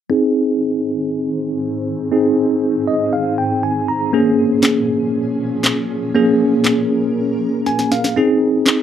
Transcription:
0.10 4.10 G#2 medium
0.10 4.10 D#3 medium
0.10 2.08 C4 medium
0.10 4.10 C4 medium
0.10 2.08 D#4 medium
0.10 6.11 G#4 medium
0.10 2.08 G#4 medium
2.11 4.09 C4 medium
2.11 4.10 D#4 medium
2.11 4.10 G#4 medium
2.87 3.11 D#5 medium
3.13 3.36 F5 medium
3.38 3.61 G5 medium
3.63 3.87 G#5 medium
3.88 4.12 A#5 medium
4.13 8.13 A#2 medium
4.13 8.13 F3 medium
4.13 6.11 A#3 medium
4.13 8.13 C#4 medium
4.13 6.11 C#4 medium
4.13 6.11 G#4 medium
4.63 snare medium
4.63 clap loud
5.64 snare medium
5.64 clap loud
6.15 8.13 A#3 medium
6.15 8.13 C#4 medium
6.15 8.13 G#4 medium
6.15 8.15 A#4 medium
6.64 snare medium
6.64 clap loud
7.66 7.90 G#5 medium
7.66 snare medium
7.79 snare medium
7.92 8.15 F5 medium
7.92 snare medium
8.04 snare medium
8.16 8.82 C4 medium
8.16 8.82 D#4 medium
8.16 8.82 G#4 medium
8.66 snare medium
8.66 clap loud

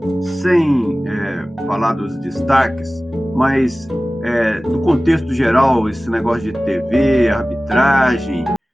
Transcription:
0.02 0.79 F#2 soft
0.02 0.81 A4 medium
0.82 1.55 C#3 soft
0.82 1.55 A3 soft
0.82 1.55 A4 soft
1.58 2.31 C#3 soft
1.58 2.31 A3 soft
1.58 2.32 A4 soft
1.58 2.35 F#5 medium
2.35 3.11 E2 soft
2.35 3.89 C#5 medium
3.12 3.85 E3 soft
3.12 3.85 A3 soft
3.12 3.85 A4 soft
3.90 4.62 E3 soft
3.90 4.63 A3 soft
3.90 4.63 A4 soft
3.90 4.66 B4 medium
4.64 5.40 E2 soft
4.64 5.41 A4 medium
5.42 6.14 E3 soft
5.42 6.14 A3 soft
5.42 6.14 A4 soft
6.18 6.90 E3 soft
6.18 6.91 A3 soft
6.18 6.91 A4 soft
6.55 6.93 C#5 medium
6.94 7.67 D2 medium
6.94 7.69 D5 medium
7.71 8.42 F#3 soft
7.71 8.42 A3 soft
7.71 8.43 F#4 medium
7.71 8.46 F#5 loud
8.46 8.56 F#3 soft
8.46 8.56 A3 soft
8.46 8.56 F#4 soft
8.46 8.56 G#5 medium

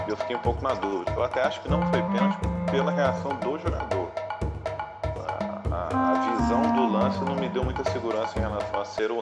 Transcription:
0.09 bombo rim soft
0.09 djembe slap soft
0.09 high conga soft
0.20 bombo rim soft
0.20 cowbell soft
0.20 djembe slap soft
0.35 bombo rim medium
0.45 bombo low medium
0.45 high conga medium
0.45 low conga medium
0.45 djembe bass medium
0.57 djembe tone medium
0.69 bombo rim soft
0.69 cowbell soft
0.69 djembe slap medium
0.83 bombo rim medium
0.83 high conga soft
0.96 bombo rim soft
1.07 bombo low medium
1.07 cowbell medium
1.07 djembe bass medium
1.07 low conga soft
1.19 bombo rim soft
1.19 djembe tone medium
1.31 bombo rim medium
1.31 djembe slap medium
1.31 high conga soft
1.44 cowbell medium
1.44 high conga medium
1.57 bombo rim soft
1.57 djembe slap soft
1.68 2.09 F3 medium
1.68 bombo low medium
1.68 djembe bass medium
1.68 low conga medium
1.82 bombo rim medium
1.82 high conga soft
1.93 cowbell medium
1.93 djembe slap medium
1.93 djembe tone medium
2.07 2.19 G3 medium
2.07 high conga soft
2.18 2.31 G3 medium
2.18 cowbell medium
2.18 djembe slap soft
2.31 bombo rim medium
2.42 3.38 F3 medium
2.42 bombo low medium
2.42 high conga medium
2.42 djembe bass medium
2.42 low conga medium
2.55 djembe tone medium
2.68 cowbell soft
2.68 djembe slap medium
2.81 bombo rim medium
3.05 cowbell soft
3.05 djembe bass medium
3.05 low conga soft
3.17 djembe slap soft
3.17 djembe tone medium
3.17 high conga soft
3.30 bombo rim medium
3.30 djembe slap soft
3.42 cowbell soft
3.42 high conga medium
3.54 djembe slap soft
3.65 bombo low medium
3.65 djembe bass medium
3.65 low conga medium
3.80 bombo rim medium
3.91 cowbell soft
3.91 djembe slap medium
3.91 djembe tone medium
4.06 high conga soft
4.17 cowbell soft
4.17 djembe slap soft
4.30 bombo rim medium
4.41 bombo low medium
4.41 high conga medium
4.41 djembe bass medium
4.41 low conga medium
4.55 djembe tone medium
4.66 cowbell soft
4.66 djembe slap medium
4.79 bombo rim medium
5.04 bombo low medium
5.04 cowbell soft
5.04 low conga soft
5.04 djembe bass medium
5.16 djembe slap soft
5.16 high conga soft
5.16 djembe tone medium
5.29 bombo rim medium
5.29 djembe slap medium
5.40 cowbell soft
5.40 high conga medium
5.55 djembe slap soft
5.65 bombo low medium
5.65 low conga medium
5.65 djembe bass medium
5.78 high conga soft
5.91 6.40 C4 medium
5.91 djembe slap medium
5.91 djembe tone medium
6.03 high conga soft
6.15 cowbell soft
6.15 djembe slap soft
6.28 bombo rim medium
6.39 6.90 A#3 medium
6.39 bombo low medium
6.39 high conga medium
6.39 low conga medium
6.53 djembe tone medium
6.64 cowbell soft
6.64 djembe slap medium
6.77 bombo rim medium
6.89 7.15 G3 medium
7.01 cowbell soft
7.01 djembe bass medium
7.01 low conga soft
7.13 7.51 F3 medium
7.13 djembe slap soft
7.13 high conga soft
7.13 djembe tone medium
7.27 bombo rim medium
7.27 djembe slap medium
7.38 cowbell soft
7.38 high conga medium
7.51 djembe slap soft
7.62 bombo rim soft
7.62 bombo low medium
7.62 djembe slap soft
7.62 high conga soft
7.62 djembe bass medium
7.62 low conga medium
7.76 bombo rim medium
7.86 cowbell medium
7.86 djembe slap medium
7.86 djembe tone medium
8.00 high conga soft
8.11 cowbell soft
8.24 bombo rim medium
8.24 djembe slap soft
8.24 high conga soft
8.36 bombo low medium
8.36 high conga medium
8.36 low conga medium
8.36 djembe bass medium
8.49 djembe tone medium
8.60 bombo rim soft
8.60 cowbell soft
8.60 djembe slap medium
8.60 high conga soft
8.74 bombo rim medium

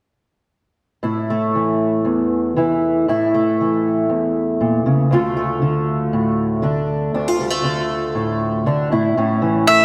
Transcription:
1.03 2.05 A2 medium
1.03 2.56 E4 soft
1.30 3.34 A3 soft
1.55 2.55 E3 soft
2.05 3.04 E2 soft
2.56 3.04 E3 soft
2.56 3.05 E4 soft
3.08 4.10 A2 medium
3.08 5.09 E4 medium
3.34 5.12 A3 medium
3.60 5.09 E3 soft
4.09 5.08 E2 soft
4.61 4.86 A#2 soft
4.86 5.11 C#3 soft
5.11 7.13 D2 medium
5.11 5.61 D3 soft
5.11 5.36 A3 soft
5.11 6.63 F4 medium
5.37 7.40 A3 medium
5.62 6.61 D3 soft
6.13 6.64 A2 medium
6.62 7.63 D3 soft
6.62 7.13 D4 soft
7.14 8.92 D2 medium
7.14 7.28 D4 medium
7.28 8.66 F4 soft
7.40 7.50 G3 medium
7.50 8.91 A3 soft
7.64 8.65 D3 medium
8.15 8.66 A2 medium
8.66 8.92 D3 soft
8.66 8.92 D4 soft
8.92 9.16 A2 medium
8.92 9.15 E4 medium
9.17 9.85 A2 medium
9.17 9.85 C#4 medium
9.42 9.85 E3 medium
9.67 9.85 A3 soft
9.67 9.85 E5 medium

